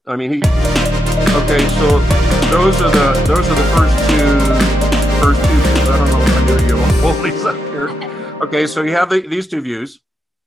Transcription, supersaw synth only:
0.44 0.73 G3 loud
0.44 0.73 D#4 medium
0.44 0.73 F4 medium
0.44 0.73 A#4 medium
0.44 0.73 D5 loud
0.75 1.87 G3 medium
0.75 1.87 D#4 medium
0.75 1.87 F4 medium
0.75 1.87 A#4 medium
0.75 1.87 C5 loud
1.90 2.08 F4 medium
2.11 2.40 G3 loud
2.11 2.40 D#4 medium
2.11 2.40 F4 medium
2.11 2.40 A#4 medium
2.11 2.40 D5 loud
2.42 3.54 G3 medium
2.42 3.54 D#4 medium
2.42 3.54 F4 medium
2.42 3.54 A#4 medium
2.42 3.54 C5 loud
3.56 3.75 G#3 medium
3.56 3.75 C4 medium
3.56 3.75 G4 medium
3.56 3.75 A#4 medium
3.56 3.75 F5 loud
3.77 4.06 G#3 loud
3.77 4.06 C4 medium
3.77 4.06 G4 medium
3.77 4.06 A#4 medium
3.77 4.06 D5 loud
4.09 5.21 G#3 medium
4.09 5.21 C4 medium
4.09 5.21 G4 medium
4.09 5.21 A#4 medium
4.09 5.21 C5 loud
5.23 5.42 G#3 medium
5.23 5.42 C4 medium
5.23 5.42 G4 medium
5.23 5.41 A#4 medium
5.23 5.42 F5 loud
5.44 5.73 G3 loud
5.44 5.73 C4 medium
5.44 5.73 D#4 medium
5.44 5.73 A#4 medium
5.44 5.73 D5 loud
5.75 6.87 G3 medium
5.75 6.87 C4 medium
5.75 6.87 D#4 medium
5.75 6.87 A#4 medium
5.75 6.87 C5 loud
6.90 7.05 G3 medium
6.90 7.05 D#4 medium
6.90 7.05 F4 medium
6.90 7.05 A#4 medium
6.90 7.05 D5 loud

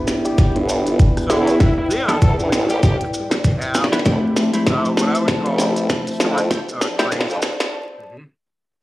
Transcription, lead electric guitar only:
0.26 0.52 G4 medium
1.30 1.58 E4 medium
1.61 1.72 E4 medium
1.78 1.87 E4 medium
2.09 2.18 A4 medium
2.22 2.33 A4 medium
2.70 2.79 G4 medium
2.83 2.95 G4 medium

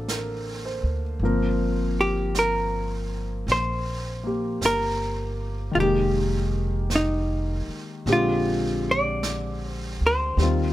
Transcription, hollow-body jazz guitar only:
2.01 2.37 G4 medium
2.39 3.51 A#4 medium
3.52 4.65 C5 medium
4.66 5.70 A#4 medium
5.75 5.78 F4 medium
5.80 6.96 G4 medium
6.96 8.12 D#4 medium
8.13 8.90 F4 medium
8.91 9.71 D5 medium
9.71 10.06 C5 medium
10.07 10.73 C5 medium

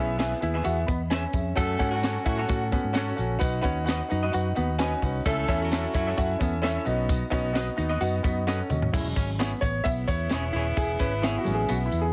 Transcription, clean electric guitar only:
0.19 0.31 G#4 medium
0.19 0.31 B4 medium
0.19 0.31 E5 medium
0.54 0.64 G#4 medium
0.54 0.63 B4 medium
0.54 0.63 E5 medium
1.11 1.23 G#4 medium
1.11 1.23 B4 medium
1.11 1.24 E5 medium
2.03 2.15 F#4 medium
2.03 2.15 A4 medium
2.03 2.15 C#5 medium
2.38 2.48 F#4 medium
2.38 2.47 A4 medium
2.38 2.47 C#5 medium
2.96 3.07 F#4 medium
2.96 3.07 A4 medium
2.96 3.08 C#5 medium
3.89 3.99 F#4 medium
3.89 4.00 B4 medium
3.89 4.00 D#5 medium
4.23 4.32 F#4 medium
4.23 4.31 B4 medium
4.23 4.31 D#5 medium
4.80 4.91 F#4 medium
4.80 4.92 B4 medium
4.80 4.92 D#5 medium
5.72 5.83 A4 medium
5.72 5.83 C#5 medium
5.72 5.83 E5 medium
6.07 6.16 A4 soft
6.07 6.16 C#5 medium
6.07 6.15 E5 medium
6.64 6.75 A4 medium
6.64 6.75 C#5 medium
6.64 6.76 E5 medium
7.55 7.66 F#4 medium
7.55 7.67 B4 medium
7.55 7.67 D#5 medium
7.89 7.99 F#4 soft
7.89 7.99 B4 medium
7.89 7.98 D#5 medium
8.47 8.58 F#4 medium
8.47 8.59 B4 medium
8.47 8.59 D#5 medium
9.39 9.51 E4 medium
9.39 9.51 G#4 medium
9.39 9.51 C#5 medium
10.32 10.43 E4 medium
10.32 10.43 G#4 medium
10.32 10.44 C#5 medium
10.55 10.63 E4 medium
10.55 10.64 G#4 medium
10.55 10.64 C#5 medium
11.23 11.35 E4 medium
11.23 11.35 G#4 medium
11.23 11.35 C#5 medium

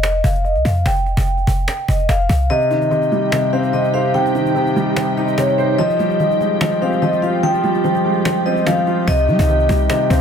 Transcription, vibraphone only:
0.00 0.20 D#5 loud
0.25 0.41 F5 medium
0.45 0.62 D#5 medium
0.65 0.82 F5 medium
0.86 1.84 G5 loud
1.88 2.05 D#5 medium
2.09 2.48 F5 medium
2.50 3.49 D#5 loud
3.53 3.70 F5 medium
3.73 3.90 D#5 medium
3.94 4.11 F5 medium
4.14 5.13 G5 loud
5.18 5.34 D#5 medium
5.38 5.76 C#5 medium
5.78 6.77 D#5 loud
6.82 6.99 F5 medium
7.02 7.19 D#5 medium
7.22 7.40 F5 medium
7.43 8.42 G5 loud
8.46 8.63 D#5 medium
8.67 9.05 F5 medium
9.08 10.06 D#5 loud
10.11 10.20 F5 medium

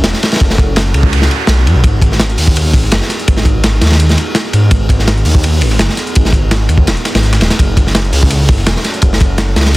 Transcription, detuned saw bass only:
0.04 0.13 E1 medium
0.41 0.93 F#1 loud
0.94 1.29 C#2 loud
1.48 1.68 B1 loud
1.66 1.75 F#2 medium
1.76 1.83 B1 loud
1.84 2.36 G#1 loud
2.38 2.75 D#2 loud
2.74 2.90 G#1 loud
2.92 3.00 F#1 medium
3.28 3.81 G#1 loud
3.82 4.16 D#2 loud
4.53 4.70 G#2 medium
4.71 5.24 G#1 loud
5.25 5.63 D#2 loud
5.61 5.78 G#1 medium
5.79 5.88 F#1 medium
6.16 6.68 G#1 loud
6.69 6.88 D#2 loud
6.87 6.96 D#1 loud
7.15 7.40 G#1 medium
7.41 7.50 D#1 loud
7.59 8.12 F#1 loud
8.13 8.50 C#2 loud
8.49 8.65 F#1 medium
8.67 8.75 E1 medium
9.03 9.55 F#1 loud
9.56 9.76 C#2 loud

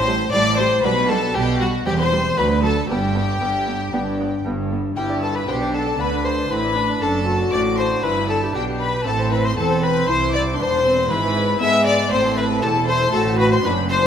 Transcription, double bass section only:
0.00 0.27 A1 loud
0.33 0.78 A1 loud
0.84 1.29 B1 loud
1.35 1.80 B1 medium
1.86 2.31 E1 medium
2.38 2.83 D2 loud
2.89 3.35 G1 loud
3.41 3.87 G1 medium
3.93 4.39 G1 medium
4.45 4.91 G1 medium
4.97 5.45 G1 medium
5.48 5.98 B1 medium
6.00 6.50 D2 medium
6.51 7.01 A1 medium
7.02 7.52 F#1 medium
7.53 8.03 A1 medium
8.04 8.54 G1 medium
8.55 9.05 B1 medium
9.06 9.56 A1 loud
9.58 10.08 E1 medium
10.08 10.58 C2 medium
10.59 11.10 E1 medium
11.10 11.61 G#1 medium
11.61 12.11 G#2 medium
12.12 12.62 A1 medium
12.63 13.13 E1 loud
13.13 13.63 A1 loud
13.64 14.06 F#1 medium

